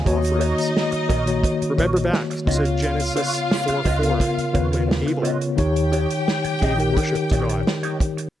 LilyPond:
<<
  \new Staff \with { instrumentName = "String section" } { \time 4/4 \key des \mixolydian \tempo 4 = 87 <ees' ees''>2. r8 <f' f''>8~ | <f' f''>2.~ <f' f''>8 r8 | <g' g''>2.~ <g' g''>8 r8 | }
  \new Staff \with { instrumentName = "Clean electric guitar" } { \time 4/4 \key des \mixolydian r8 <ges' bes' des''>16 r8. <ges' bes' ees''>16 r8. <ges' bes' des''>16 r8. <f' ces'' ees''>16 r16 | r8 <f' ces'' des''>16 r8. <f' ces'' ees''>16 r8. <f' ces'' des''>16 r8. <f' ces'' ees''>16 r16 | r8 <ees' g' des''>16 r8. <ees' g' ees''>16 r8. <ees' g' des''>16 r8 <ees' g' des''>16 r8 | }
  \new Staff \with { instrumentName = "Tine electric piano" } { \time 4/4 \key des \mixolydian << { aes''16 r2. r8. | r1 | r1 | } \\ { <ees bes ges' des''>4 r8. <ees bes ges' des''>4~ <ees bes ges' des''>16 r8 <des ces' ees' f' des''>8~ | <des ces' ees' f' des''>4 r8. <des ces' f' bes'>8 r16 <des ces' f' ces''>8 r8 <des ces' f' des''>16 r16 | <ees ees' g' des''>4 r8. <ees ees' g' bes'>4~ <ees ees' g' bes'>16 r4 | } >> }
  \new Staff \with { instrumentName = "Fingered electric bass" } { \clef bass \time 4/4 \key des \mixolydian ees,8. r8. bes,,8 r8 bes,,8 r8 des,8~ | des,8 r4 des,8 r8 ees,8. r8. | ees,8. r8. bes,,8 r8 bes,,8 r4 | }
  \new DrumStaff \with { instrumentName = "Drums" } \drummode { \time 4/4 <hh bd>16 hh16 hh16 hh16 sn16 hh16 <hh bd>16 hh16 <hh bd>16 hh16 <hh bd>16 hh16 sn16 hh16 <hh bd>16 hh16 | hh16 hh16 hh16 hh16 sn16 hh16 <hh bd>16 hh16 <hh bd>16 hh16 <hh bd>16 hh16 sn16 hh16 hh16 hh16 | <hh bd>16 hh16 hh16 hh16 sn16 hh16 <hh bd>16 hh16 <hh bd>16 hh16 <hh bd>16 hh16 sn16 hh16 <hh bd>16 hh16 | }
>>